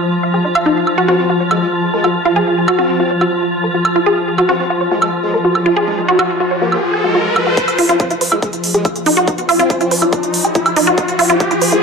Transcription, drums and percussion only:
0.55 high woodblock medium
0.87 high woodblock soft
1.51 high woodblock medium
2.04 high woodblock soft
2.68 high woodblock medium
3.21 high woodblock soft
3.85 high woodblock medium
4.38 high woodblock soft
5.02 high woodblock medium
5.55 high woodblock soft
6.19 high woodblock medium
6.72 high woodblock soft
7.36 high woodblock medium
7.57 kick loud
7.57 closed hi-hat medium
7.68 closed hi-hat medium
7.68 high woodblock soft
7.79 open hi-hat loud
7.89 closed hi-hat medium
8.00 kick loud
8.00 closed hi-hat medium
8.10 closed hi-hat medium
8.21 open hi-hat loud
8.32 closed hi-hat medium
8.32 high woodblock medium
8.42 kick loud
8.42 closed hi-hat medium
8.53 closed hi-hat medium
8.64 open hi-hat loud
8.74 closed hi-hat medium
8.85 kick loud
8.85 closed hi-hat medium
8.85 high woodblock soft
8.96 closed hi-hat medium
9.06 open hi-hat loud
9.17 closed hi-hat medium
9.28 kick loud
9.28 closed hi-hat medium
9.38 closed hi-hat medium
9.49 open hi-hat loud
9.49 high woodblock medium
9.59 closed hi-hat medium
9.70 kick loud
9.70 closed hi-hat medium
9.81 closed hi-hat medium
9.91 open hi-hat loud
10.02 closed hi-hat medium
10.02 high woodblock soft
10.13 kick loud
10.13 closed hi-hat medium
10.23 closed hi-hat medium
10.34 open hi-hat loud
10.45 closed hi-hat medium
10.55 kick loud
10.55 closed hi-hat medium
10.66 closed hi-hat medium
10.66 high woodblock medium
10.76 open hi-hat loud
10.87 closed hi-hat medium
10.98 kick loud
10.98 closed hi-hat medium
11.08 closed hi-hat medium
11.19 open hi-hat loud
11.19 high woodblock soft
11.30 closed hi-hat medium
11.40 kick loud
11.40 closed hi-hat medium
11.51 closed hi-hat medium
11.62 open hi-hat loud
11.72 closed hi-hat medium

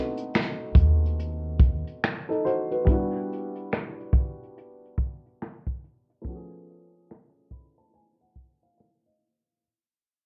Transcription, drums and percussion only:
0.17 closed hi-hat soft
0.34 finger snap medium
0.34 snare medium
0.34 closed hi-hat medium
0.75 kick medium
0.75 closed hi-hat medium
1.06 closed hi-hat soft
1.19 closed hi-hat medium
1.59 kick medium
1.59 closed hi-hat medium
1.87 closed hi-hat soft
2.04 finger snap loud
2.04 snare loud
2.04 closed hi-hat medium
2.31 closed hi-hat soft
2.46 closed hi-hat medium
2.72 closed hi-hat soft
2.87 kick medium
2.87 closed hi-hat medium
3.33 closed hi-hat medium
3.56 closed hi-hat soft
3.72 finger snap medium
3.72 snare medium
3.72 closed hi-hat medium
4.00 closed hi-hat soft
4.13 kick medium
4.13 closed hi-hat medium
4.43 closed hi-hat soft
4.58 closed hi-hat medium
4.85 closed hi-hat soft
4.98 kick medium
4.98 closed hi-hat soft
5.26 closed hi-hat soft
5.42 finger snap medium
5.42 snare loud
5.42 closed hi-hat medium
5.67 kick medium
5.84 closed hi-hat medium
6.10 closed hi-hat soft
6.25 kick medium
6.25 closed hi-hat medium
6.70 closed hi-hat medium
6.93 closed hi-hat soft
7.10 finger snap medium
7.10 snare medium
7.10 closed hi-hat medium
7.39 closed hi-hat soft
7.51 kick medium
7.51 closed hi-hat medium
7.82 closed hi-hat soft
7.96 closed hi-hat medium
8.36 kick medium
8.36 closed hi-hat medium
8.64 closed hi-hat soft
8.80 finger snap medium
8.80 snare medium
8.80 closed hi-hat medium
9.22 closed hi-hat medium
9.48 closed hi-hat soft

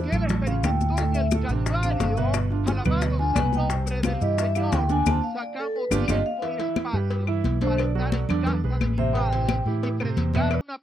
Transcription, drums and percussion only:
0.12 high conga soft
0.12 low conga medium
0.12 claves medium
0.12 maracas soft
0.29 high bongo medium
0.29 high conga soft
0.29 low conga medium
0.29 maracas medium
0.47 high bongo soft
0.47 high conga soft
0.47 maracas medium
0.64 high bongo medium
0.64 low bongo medium
0.64 high conga medium
0.64 claves medium
0.64 maracas medium
0.81 high bongo soft
0.81 high conga medium
0.81 maracas soft
0.97 high bongo medium
0.97 high conga soft
0.97 maracas medium
1.14 high conga soft
1.14 maracas medium
1.31 high bongo medium
1.31 high conga medium
1.31 claves medium
1.31 maracas medium
1.49 high conga soft
1.49 maracas soft
1.66 high bongo medium
1.66 high conga soft
1.66 maracas medium
1.83 high conga soft
1.83 claves medium
1.83 maracas medium
2.00 high bongo medium
2.00 low bongo medium
2.00 high conga medium
2.00 maracas medium
2.17 maracas soft
2.34 high bongo medium
2.34 high conga soft
2.34 claves medium
2.34 maracas medium
2.50 high bongo soft
2.50 high conga soft
2.67 high bongo medium
2.67 high conga loud
2.67 maracas medium
2.85 high conga soft
2.85 low conga medium
2.85 claves medium
2.85 maracas soft
3.01 high bongo medium
3.01 high conga soft
3.01 maracas medium
3.19 high bongo soft
3.19 high conga soft
3.36 high bongo medium
3.36 low bongo medium
3.36 high conga medium
3.36 claves medium
3.36 maracas medium
3.53 high bongo soft
3.53 high conga medium
3.53 maracas soft
3.69 high bongo medium
3.69 high conga soft
3.69 maracas medium
3.86 high conga soft
3.86 maracas medium
4.03 high bongo medium
4.03 high conga loud
4.03 claves medium
4.03 maracas medium
4.20 high conga soft
4.20 maracas soft
4.38 high bongo medium
4.38 high conga soft
4.38 maracas medium
4.55 high conga soft
4.55 claves medium
4.55 maracas medium
4.72 high bongo medium
4.72 low bongo medium
4.72 high conga medium
4.72 maracas medium
4.89 high conga medium
4.89 maracas soft
5.06 low bongo loud
5.06 high conga loud
5.06 claves loud
5.06 maracas loud
5.91 low bongo loud
5.91 high conga medium
5.91 claves medium
5.91 maracas loud
6.08 low bongo loud
6.08 high conga loud
6.08 claves loud
6.08 maracas medium
6.42 cowbell loud
6.42 high conga soft
6.59 cowbell medium
6.59 high conga soft
6.76 cowbell medium
6.76 high conga medium
6.76 claves medium
6.93 high conga soft
7.10 cowbell medium
7.10 high conga soft
7.27 high conga soft
7.27 claves medium
7.44 cowbell medium
7.44 high conga medium
7.61 cowbell medium
7.61 high conga medium
7.78 cowbell loud
7.78 high conga soft
7.78 claves medium
7.95 high conga soft
8.12 cowbell medium
8.12 high conga medium
8.29 cowbell medium
8.29 high conga soft
8.29 low conga medium
8.29 claves medium
8.47 cowbell loud
8.47 high conga soft
8.47 low conga medium
8.64 high conga soft
8.81 cowbell medium
8.81 high conga medium
8.81 claves medium
8.98 high conga medium
9.15 cowbell loud
9.15 high conga soft
9.32 cowbell medium
9.32 high conga soft
9.49 cowbell medium
9.49 high conga medium
9.49 claves medium
9.66 high conga soft
9.83 cowbell loud
9.83 high conga soft
10.00 high conga soft
10.00 claves medium
10.17 cowbell medium
10.17 high conga medium
10.34 cowbell medium
10.34 high conga medium
10.51 cowbell loud
10.51 high conga soft
10.51 claves medium

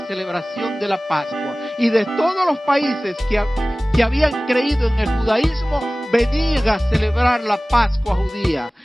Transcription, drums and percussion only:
3.19 closed hi-hat loud
3.56 closed hi-hat medium
3.78 closed hi-hat medium
3.94 kick loud
3.94 cross-stick loud
3.94 closed hi-hat medium
4.31 closed hi-hat medium
4.53 closed hi-hat medium
4.69 closed hi-hat medium
5.06 closed hi-hat medium
5.29 closed hi-hat soft
5.43 kick loud
5.43 cross-stick loud
5.43 closed hi-hat medium
5.81 closed hi-hat medium
6.03 closed hi-hat soft
6.19 closed hi-hat loud
6.56 cross-stick medium
6.56 closed hi-hat medium
6.79 closed hi-hat medium
6.94 kick loud
6.94 cross-stick loud
6.94 closed hi-hat medium
7.31 open hi-hat soft
7.54 closed hi-hat medium
7.70 closed hi-hat medium
8.06 closed hi-hat medium
8.29 closed hi-hat soft
8.44 kick loud
8.44 cross-stick loud
8.44 closed hi-hat medium

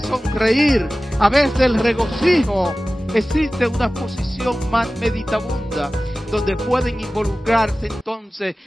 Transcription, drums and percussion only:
0.03 cross-stick medium
0.03 closed hi-hat medium
0.03 shaker medium
0.15 closed hi-hat medium
0.24 kick medium
0.24 closed hi-hat medium
0.24 shaker loud
0.37 cross-stick medium
0.46 closed hi-hat medium
0.46 shaker medium
0.59 closed hi-hat medium
0.68 kick loud
0.68 closed hi-hat medium
0.68 shaker loud
0.90 cross-stick loud
0.90 closed hi-hat medium
0.90 shaker medium
1.02 closed hi-hat medium
1.12 kick medium
1.12 closed hi-hat medium
1.12 shaker medium
1.33 closed hi-hat medium
1.33 shaker medium
1.45 cross-stick medium
1.45 closed hi-hat medium
1.55 kick loud
1.55 snare medium
1.55 shaker loud
1.77 snare medium
1.77 shaker medium
1.99 kick loud
1.99 snare medium
1.99 shaker medium
2.11 snare medium
2.21 snare loud
2.21 shaker medium
2.33 snare medium
2.43 kick loud
2.43 closed hi-hat medium
2.43 shaker medium
2.55 shaker soft
2.65 cross-stick medium
2.65 closed hi-hat medium
2.65 shaker medium
2.76 closed hi-hat medium
2.87 kick medium
2.87 closed hi-hat medium
2.87 shaker medium
2.99 shaker soft
3.09 cross-stick medium
3.09 closed hi-hat medium
3.09 shaker medium
3.20 closed hi-hat medium
3.20 shaker soft
3.30 kick loud
3.30 closed hi-hat medium
3.30 shaker medium
3.52 cross-stick medium
3.52 closed hi-hat medium
3.52 shaker medium
3.64 closed hi-hat soft
3.64 shaker soft
3.73 kick medium
3.73 closed hi-hat medium
3.73 shaker medium
3.95 cross-stick medium
3.95 closed hi-hat medium
3.95 shaker medium
4.08 closed hi-hat medium
4.17 kick medium
4.17 closed hi-hat medium
4.17 shaker medium
4.29 shaker soft
4.39 cross-stick medium
4.39 closed hi-hat medium
4.39 shaker medium
4.52 closed hi-hat medium
4.61 kick medium
4.61 closed hi-hat medium
4.61 shaker medium
4.73 shaker soft
4.83 cross-stick medium
4.83 closed hi-hat medium
4.83 shaker medium
4.95 closed hi-hat medium
4.95 shaker soft
5.05 kick loud
5.05 closed hi-hat medium
5.05 shaker loud
5.27 cross-stick medium
5.27 closed hi-hat medium
5.27 shaker medium
5.39 closed hi-hat medium
5.39 shaker soft
5.49 kick medium
5.49 closed hi-hat medium
5.49 shaker medium
5.71 cross-stick medium
5.71 closed hi-hat medium
5.71 shaker medium
5.83 closed hi-hat medium
5.92 kick loud
5.92 closed hi-hat medium
5.92 shaker loud
6.05 shaker soft
6.15 cross-stick medium
6.15 closed hi-hat medium
6.15 shaker medium
6.28 closed hi-hat medium
6.37 kick medium
6.37 closed hi-hat medium
6.37 shaker medium
6.49 shaker soft
6.59 cross-stick medium
6.59 closed hi-hat medium
6.59 shaker medium
6.71 closed hi-hat medium
6.71 shaker soft
6.81 kick medium
6.81 closed hi-hat medium
6.81 shaker loud
7.02 cross-stick medium
7.02 closed hi-hat medium
7.02 shaker medium
7.15 closed hi-hat medium
7.15 shaker soft
7.24 kick medium
7.24 closed hi-hat medium
7.24 shaker medium
7.46 cross-stick medium
7.46 closed hi-hat medium
7.46 shaker medium
7.58 closed hi-hat medium
7.68 kick medium
7.68 closed hi-hat medium
7.68 shaker medium
7.80 shaker soft
7.90 cross-stick medium
7.90 closed hi-hat medium
7.90 shaker medium

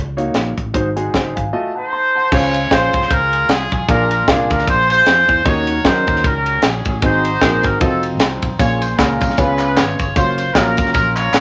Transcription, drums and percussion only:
0.18 closed hi-hat medium
0.34 snare medium
0.34 closed hi-hat medium
0.57 kick medium
0.57 closed hi-hat medium
0.74 kick loud
0.74 closed hi-hat medium
0.97 closed hi-hat medium
1.14 kick medium
1.14 snare loud
1.14 closed hi-hat medium
1.37 kick medium
1.37 closed hi-hat medium
2.32 kick loud
2.32 crash loud
2.54 ride medium
2.71 kick medium
2.71 snare loud
2.71 ride medium
2.93 kick medium
2.93 ride medium
3.02 snare soft
3.11 kick loud
3.11 ride medium
3.33 ride medium
3.49 snare loud
3.49 ride medium
3.72 kick medium
3.72 ride medium
3.89 kick loud
3.89 ride medium
4.11 ride medium
4.28 kick loud
4.28 snare loud
4.28 ride medium
4.50 kick loud
4.50 snare soft
4.50 ride medium
4.59 snare soft
4.67 kick loud
4.67 ride medium
4.90 ride medium
5.06 snare loud
5.06 ride medium
5.29 kick medium
5.29 ride medium
5.46 kick loud
5.46 ride medium
5.67 ride medium
5.85 kick medium
5.85 snare loud
5.85 ride medium
6.07 kick loud
6.07 ride medium
6.16 snare soft
6.24 kick loud
6.24 ride medium
6.46 ride medium
6.62 snare loud
6.62 ride medium
6.85 kick medium
6.85 ride medium
7.02 kick loud
7.02 ride medium
7.25 ride medium
7.41 kick medium
7.41 snare loud
7.41 ride medium
7.63 kick loud
7.63 snare soft
7.63 ride medium
7.81 kick loud
7.81 ride medium
8.03 ride medium
8.19 snare loud
8.19 ride medium
8.42 kick medium
8.42 ride medium
8.59 kick loud
8.59 ride medium
8.59 tambourine medium
8.82 ride medium
8.82 tambourine medium
8.99 kick medium
8.99 snare loud
8.99 clap loud
8.99 ride medium
8.99 tambourine loud
9.20 kick loud
9.20 snare soft
9.20 ride medium
9.20 tambourine medium
9.30 snare soft
9.37 kick loud
9.37 ride medium
9.37 tambourine medium
9.59 clap medium
9.59 ride medium
9.59 tambourine medium
9.77 snare loud
9.77 clap loud
9.77 ride medium
9.77 tambourine loud
9.99 kick medium
9.99 ride medium
9.99 tambourine medium
10.16 kick loud
10.16 ride medium
10.16 tambourine medium
10.38 ride medium
10.38 tambourine medium
10.55 kick medium
10.55 snare loud
10.55 clap loud
10.55 ride medium
10.55 tambourine loud
10.77 kick loud
10.77 ride medium
10.77 tambourine medium
10.86 snare soft
10.94 kick loud
10.94 ride medium
10.94 tambourine medium
11.16 clap medium
11.16 ride medium
11.16 tambourine medium
11.33 snare loud
11.33 clap loud
11.33 ride medium
11.33 tambourine loud

